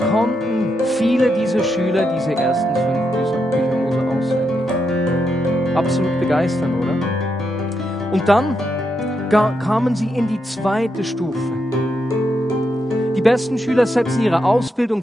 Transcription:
0.00 nylon-string guitar A2, kalimba D5
0.21 nylon-string guitar A3
0.41 nylon-string guitar E3
0.60 nylon-string guitar A3
0.79 nylon-string guitar C4, kalimba C5
1.00 nylon-string guitar A3
1.19 nylon-string guitar E3, kalimba C5
1.39 nylon-string guitar A3
1.58 nylon-string guitar E3, kalimba D5
1.78 nylon-string guitar A3
1.97 nylon-string guitar C4, kalimba E5
2.17 nylon-string guitar A3
2.36 nylon-string guitar F2, kalimba F5
2.56 nylon-string guitar A3
2.75 nylon-string guitar C3, kalimba C5
2.95 nylon-string guitar A3
3.13 nylon-string guitar C4, kalimba A4
3.33 nylon-string guitar A3
3.52 nylon-string guitar C3, kalimba C5
3.71 nylon-string guitar A3
3.91 nylon-string guitar C3
4.11 nylon-string guitar A3
4.30 nylon-string guitar C4, kalimba C5
4.49 nylon-string guitar A3
4.68 nylon-string guitar F2, kalimba D5
4.88 nylon-string guitar F3
5.07 nylon-string guitar C3, kalimba B4
5.27 nylon-string guitar F3
5.45 nylon-string guitar A3, kalimba C5
5.65 nylon-string guitar F3
5.85 nylon-string guitar C3, kalimba D5
6.04 nylon-string guitar F3
6.24 nylon-string guitar C3
6.42 nylon-string guitar F3
6.62 nylon-string guitar A3
6.82 nylon-string guitar F3
7.01 nylon-string guitar G2
7.21 nylon-string guitar G3
7.39 nylon-string guitar E3
7.59 nylon-string guitar G3
7.79 nylon-string guitar E4
8.00 nylon-string guitar G3
8.19 nylon-string guitar G2
8.38 nylon-string guitar G3
8.59 nylon-string guitar D3 D5
8.79 nylon-string guitar G3
8.99 nylon-string guitar B3 B4
9.18 nylon-string guitar G3
9.38 nylon-string guitar C3
9.78 nylon-string guitar G3
10.18 nylon-string guitar C3
10.57 nylon-string guitar G3
10.95 kalimba E4
11.32 nylon-string guitar C3, kalimba E4
11.72 nylon-string guitar C3, kalimba G4
12.11 nylon-string guitar A3, kalimba A4
12.50 nylon-string guitar C4, kalimba G4
12.90 nylon-string guitar A3, kalimba A4
13.68 nylon-string guitar E4
14.05 nylon-string guitar C3
14.44 nylon-string guitar G3

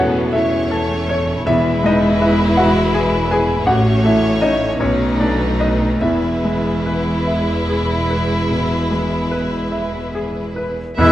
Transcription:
Already playing: double bass section E1, cello section E2, grand piano E3 A3 E4 F#4 G#4 A4 C#5 E5 F#5 G#5, viola section B3, violin section C#4 A4
0.33 viola section A3, violin section C#4 C#5, grand piano E4 E5
0.71 grand piano A4
1.09 grand piano C#5
1.46 double bass section E1, grand piano E2 E4 E5, timpani E2, cello section E2, viola section G#3, violin section E4 B4
1.83 grand piano G#3 D#4 D#5
2.21 grand piano E4 B4 E5
2.57 grand piano F#4 E5 F#5
2.94 grand piano G#4 G#5
3.31 grand piano G#4 B4 G#5
3.66 grand piano A1 F#4 F#5, double bass section A1, cello section A2, viola section A3, violin section C#4 C#5
4.03 grand piano A3 E4 E5
4.42 grand piano C#4 D#4 C#5 D#5
4.80 double bass section B1, grand piano B1 C#4 C#5, cello section B2, viola section A3, violin section D#4 B4
5.20 grand piano A3 D4 D5
5.60 grand piano D#4 B4 D#5
6.01 double bass section E1, cello section E2, grand piano E2 E4 E5, viola section G#3, violin section E4 B4
6.44 grand piano G#3
6.86 grand piano B4
7.27 grand piano E5
7.69 grand piano G#4
8.10 grand piano B4
8.51 grand piano B2
8.91 grand piano G#3
9.31 grand piano B4
9.72 grand piano E5
10.15 grand piano G#4
10.56 grand piano B4
10.98 double bass section E1, timpani E2, grand piano E2, cello section E2, viola section G#3, bassoon G#3, violin section E4 E5, clarinet E4, oboe B4, flute E6

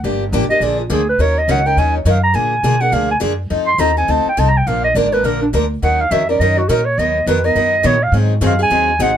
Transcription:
0.04 upright bass G1, steel-string acoustic guitar D3 F3 A#3 D4 G4
0.32 upright bass A1, steel-string acoustic guitar D3 F3 A#3 D4 G4
0.49 steel-string acoustic guitar A#3 D4 G4, clarinet D#5, muted upright bass stroke
0.60 upright bass A#1, steel-string acoustic guitar D3 F3 A#3 D4 G#4, clarinet D5
0.80 clarinet F4
0.90 upright bass D2, steel-string acoustic guitar D3 F3 A#3 D4 G#4, clarinet G#4
1.09 clarinet B4
1.19 upright bass D#2, steel-string acoustic guitar D#3 F#3 C#4 D#4 A#4, clarinet C#5
1.38 clarinet D#5
1.48 upright bass C#2, steel-string acoustic guitar D#3 F#3 C#4 D#4 A#4, clarinet F#5
1.66 steel-string acoustic guitar C#4 D#4 A#4, clarinet G5
1.77 upright bass D#2, steel-string acoustic guitar D#3 F#3 C#4 D#4 A#4, clarinet G#5
1.97 clarinet C#5
2.05 upright bass F#2, steel-string acoustic guitar D#3 F#3 C#4 D#4 A#4
2.09 clarinet F5
2.23 clarinet A#5
2.34 upright bass A#2, steel-string acoustic guitar D3 F3 A#3 D4 G#4, clarinet G#5
2.63 upright bass B2, steel-string acoustic guitar D3 F3 A#3 D4 G#4
2.81 steel-string acoustic guitar A#3 D4 G#4, clarinet F#5
2.92 upright bass D2, steel-string acoustic guitar D3 F3 A#3 D4 G#4, clarinet F5
3.11 clarinet G#5
3.20 upright bass F#2, steel-string acoustic guitar D3 F3 A#3 D4 G#4
3.50 upright bass F2, steel-string acoustic guitar F3 C4 D#4 A4
3.67 clarinet C6
3.78 upright bass D#2, steel-string acoustic guitar F3 C4 D#4 A4, clarinet A#5
3.97 steel-string acoustic guitar C4 D#4 A4, clarinet G#5
4.08 upright bass D2, steel-string acoustic guitar F3 C4 D#4 A4, clarinet A5
4.25 clarinet G5, muted upright bass stroke
4.37 upright bass C2, steel-string acoustic guitar F3 C4 D#4 A4, clarinet A5
4.49 clarinet A#5
4.58 clarinet G5
4.67 upright bass A#1, steel-string acoustic guitar D3 F3 A#3 D4 A#4, clarinet F5
4.84 clarinet D#5
4.95 upright bass G#1, steel-string acoustic guitar D3 F3 A#3 D4 A#4, clarinet D5
5.12 steel-string acoustic guitar A#3 D4 A#4, clarinet B4
5.24 upright bass A#1, steel-string acoustic guitar D3 F3 A#3 D4 A#4, clarinet A#4
5.42 clarinet D4
5.53 upright bass D2, steel-string acoustic guitar D3 F3 A#3 D4 A#4
5.82 upright bass D#2, steel-string acoustic guitar D#3 F#3 C#4 D#4 A#4, clarinet F#5
6.01 clarinet F5
6.11 upright bass F2, steel-string acoustic guitar D#3 F#3 C#4 D#4 A#4, clarinet E5
6.29 steel-string acoustic guitar C#4 D#4 A#4, clarinet D5
6.40 upright bass F#2, steel-string acoustic guitar D#3 F#3 C#4 D#4 A#4, clarinet D#5
6.58 clarinet F#4
6.69 upright bass A#2, steel-string acoustic guitar D#3 F#3 C#4 D#4 A#4, clarinet A#4
6.86 clarinet C#5
6.98 upright bass D#2, steel-string acoustic guitar D#3 F#3 B3 D#4 A#4, clarinet D#5
7.26 upright bass F2, steel-string acoustic guitar D#3 F#3 B3 D#4 A#4, clarinet B4
7.44 steel-string acoustic guitar B3 D#4 A#4, clarinet D#5
7.55 upright bass F#2, steel-string acoustic guitar D#3 F#3 B3 D#4 A#4
7.83 upright bass A#2, steel-string acoustic guitar D#3 F#3 B3 D#4 A#4, clarinet C#5
8.03 clarinet F5
8.12 upright bass G#2, steel-string acoustic guitar D#3 F#3 C4 D#4 G#4
8.41 upright bass F#2, steel-string acoustic guitar D#3 F#3 C4 D#4 G#4
8.45 clarinet F5
8.59 steel-string acoustic guitar C4 D#4 G#4, clarinet G#5
8.70 upright bass D#2, steel-string acoustic guitar D#3 F#3 C4 D#4 G#4
8.99 upright bass G#1, steel-string acoustic guitar D#3 F#3 C4 D#4 G#4, clarinet F#5

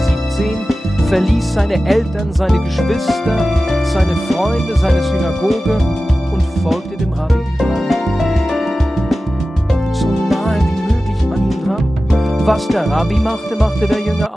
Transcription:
Already playing: grand piano E3 A#3 C4 D4 E4 F4 C5 D5 E5 F5, string section E5 E6
0.08 fingered electric bass C2, kick, closed hi-hat
0.37 closed hi-hat, high conga
0.54 muted fingered electric bass stroke, closed hi-hat
0.69 muted fingered electric bass stroke, snare
0.84 fingered electric bass G1, closed hi-hat, high conga
0.98 grand piano E3 A#3 D4, kick, closed hi-hat, low conga
1.16 closed hi-hat
1.28 fingered electric bass A#1, kick, closed hi-hat, muted conga
1.59 kick, closed hi-hat
1.75 fingered electric bass D2, closed hi-hat, high conga
1.90 snare, muted conga
2.05 closed hi-hat, high conga
2.19 closed hi-hat, low conga
2.35 kick, closed hi-hat
2.48 fingered electric bass D2, grand piano F3 A3 C4 A4, string section D5 D6, kick, closed hi-hat, muted conga
2.65 closed hi-hat, muted conga
2.78 grand piano C4 C5, closed hi-hat, high conga
2.94 muted fingered electric bass stroke, closed hi-hat
3.08 grand piano F4 F5, muted fingered electric bass stroke, snare, muted conga
3.25 fingered electric bass A1, muted conga, high conga
3.38 grand piano E4 E5, closed hi-hat, low conga
3.56 kick, snare, closed hi-hat
3.68 fingered electric bass C2, grand piano D4 D5, closed hi-hat, muted conga
4.00 fingered electric bass E2, kick, closed hi-hat
4.16 closed hi-hat, high conga
4.30 muted fingered electric bass stroke, snare
4.45 fingered electric bass D2, muted conga, high conga
4.59 closed hi-hat, low conga
4.75 fingered electric bass C2, kick, closed hi-hat
4.88 fingered electric bass D2, grand piano C4 C5, kick, closed hi-hat, muted conga
5.05 muted conga
5.19 closed hi-hat, high conga
5.35 muted fingered electric bass stroke, closed hi-hat
5.50 muted fingered electric bass stroke, snare
5.65 fingered electric bass A1, closed hi-hat, muted conga, high conga
5.79 grand piano F3 C4 E4, kick, closed hi-hat, low conga
5.96 closed hi-hat
6.09 fingered electric bass C2, kick, closed hi-hat
6.27 closed hi-hat
6.40 kick, closed hi-hat
6.56 fingered electric bass F2, closed hi-hat, high conga
6.71 snare
6.85 muted conga, high conga
6.99 fingered electric bass A#1, closed hi-hat, low conga
7.16 closed hi-hat
7.30 fingered electric bass C2, grand piano A#3 A#4, string section A#4 A#5, kick, closed hi-hat
7.46 closed hi-hat, muted conga
7.59 grand piano G3 A#3 C4 D4 C5, closed hi-hat, high conga
7.75 muted fingered electric bass stroke, closed hi-hat
7.90 grand piano F4 F5, muted fingered electric bass stroke, snare, muted conga
8.07 fingered electric bass G1, high conga
8.20 grand piano E4 E5, closed hi-hat, low conga
8.36 kick, snare, closed hi-hat
8.49 grand piano D4 D5, closed hi-hat
8.67 closed hi-hat, muted conga
8.80 muted fingered electric bass stroke, kick, closed hi-hat
8.96 fingered electric bass A#1, closed hi-hat, high conga
9.11 snare
9.27 fingered electric bass C2, muted conga, high conga
9.40 closed hi-hat, low conga
9.56 fingered electric bass G1, kick, closed hi-hat
9.70 fingered electric bass A1, grand piano C4 C5, string section A4 A5, kick, closed hi-hat
9.86 muted conga
9.99 grand piano E3 G3 C4, closed hi-hat, high conga
10.16 muted fingered electric bass stroke, closed hi-hat
10.30 muted fingered electric bass stroke, snare, muted conga
10.46 fingered electric bass E2, high conga
10.60 kick, closed hi-hat, low conga
10.77 snare, closed hi-hat
10.89 fingered electric bass G1, kick, closed hi-hat, muted conga
11.06 muted conga
11.19 grand piano E3 G3 C4, kick, closed hi-hat
11.36 fingered electric bass A#1, closed hi-hat, high conga
11.50 snare, muted conga
11.65 high tom, high conga
11.78 fingered electric bass C2, mid tom, low conga
11.96 floor tom
12.10 fingered electric bass D2, grand piano A3 D4 F4 C5, string section D5 D6, kick, closed hi-hat
12.26 muted conga
12.39 closed hi-hat, high conga
12.55 muted fingered electric bass stroke, closed hi-hat
12.70 muted fingered electric bass stroke, snare, muted conga
12.86 fingered electric bass A1, muted conga, high conga
12.99 closed hi-hat, low conga
13.16 kick, closed hi-hat
13.29 closed hi-hat
13.46 closed hi-hat, muted conga
13.60 fingered electric bass C2, kick, closed hi-hat
13.75 closed hi-hat, high conga
13.90 muted fingered electric bass stroke, snare
14.06 fingered electric bass E2, closed hi-hat, high conga
14.20 closed hi-hat, low conga

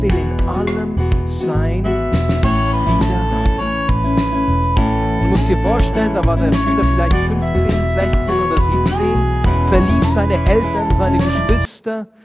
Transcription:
Already playing: nylon-string guitar C#4 E4
0.09 fingered electric bass E1, nylon-string guitar E2 B2 E3 G#3 B3 F#4, kick, shaker
0.38 kick, shaker
0.54 nylon-string guitar E3 G#3 B3 F#4
0.67 cross-stick, shaker
0.96 fingered electric bass E1, nylon-string guitar E3 G#3 B3 F#4, shaker
1.12 kick
1.41 nylon-string guitar E3 G#3 B3 F#4
1.55 fingered electric bass G#1
1.84 nylon-string guitar E3 G#3 B3 F#4, harmonica E5
2.13 fingered electric bass E1, snare
2.29 snare
2.43 fingered electric bass A1, nylon-string guitar A2 E3 A3 C#4 E4, harmonica C#5, kick, crash
2.72 harmonica B4, shaker
2.87 fingered electric bass A1, nylon-string guitar A3 C#4 E4, shaker
3.01 fingered electric bass A1, harmonica A4, snare, shaker
3.30 nylon-string guitar E3 A3 C#4 E4, shaker
3.46 kick, shaker
3.59 nylon-string guitar E3 A3 C#4 E4, harmonica C#5, shaker
3.89 fingered electric bass A1, harmonica B4, kick, shaker
4.03 nylon-string guitar A3 C#4 E4, shaker
4.17 snare, shaker
4.32 nylon-string guitar A3 C#4 E4
4.48 fingered electric bass E1, shaker
4.62 shaker
4.76 fingered electric bass A1, nylon-string guitar A2 E3 A3 C#4 E4, harmonica A4, kick, shaker
5.06 shaker
5.20 fingered electric bass A1, nylon-string guitar A3 C#4 E4, shaker
5.35 fingered electric bass A1, harmonica A4, snare, shaker
5.63 nylon-string guitar E3 A3 C#4 E4, shaker
5.80 kick
5.93 nylon-string guitar E3 A3 C#4 E4, shaker
6.23 fingered electric bass A1, kick, shaker
6.37 nylon-string guitar A3 C#4 E4, shaker
6.52 harmonica C#5, snare, shaker
6.66 nylon-string guitar A3 C#4 E4
6.81 fingered electric bass B1, snare, shaker
7.10 fingered electric bass E1, nylon-string guitar E2 B2 E3 G#3 B3 F#4, harmonica D5, kick, shaker
7.40 harmonica E5, shaker
7.55 fingered electric bass E1, nylon-string guitar E3 G#3 B3 F#4
7.69 fingered electric bass E1, harmonica E5, snare, shaker
7.98 nylon-string guitar E3 G#3 B3 F#4, shaker
8.13 kick, shaker
8.27 nylon-string guitar E3 G#3 B3 F#4, harmonica C#5, shaker
8.57 fingered electric bass E1, harmonica B4, kick, shaker
8.72 nylon-string guitar E3 G#3 B3 F#4
8.85 harmonica G#4, snare, shaker
9.01 nylon-string guitar E3 G#3 B3 F#4
9.15 fingered electric bass B1, shaker
9.44 fingered electric bass E1, nylon-string guitar E2 B2 E3 G#3 C#4 E4, harmonica B4, kick, shaker
9.73 harmonica C#5, kick, shaker
9.88 fingered electric bass E1, nylon-string guitar E3 G#3 C#4 E4, shaker
10.02 fingered electric bass E1, harmonica B4, snare, shaker
10.32 nylon-string guitar E3 G#3 C#4 E4, shaker
10.47 kick
10.61 nylon-string guitar E3 G#3 C#4 E4, shaker
10.81 harmonica A4
10.90 fingered electric bass E1, kick, shaker
11.06 nylon-string guitar E3 G#3 C#4 E4
11.19 harmonica D5, snare, shaker
11.35 nylon-string guitar E3 G#3 E4
11.49 fingered electric bass E1, kick, shaker

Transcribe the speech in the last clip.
will in allem sein wie der Rabbi. Du musst dir vorstellen, da war der Schüler vielleicht 15, 16 oder 17, verließ seine Eltern, seine Geschwister,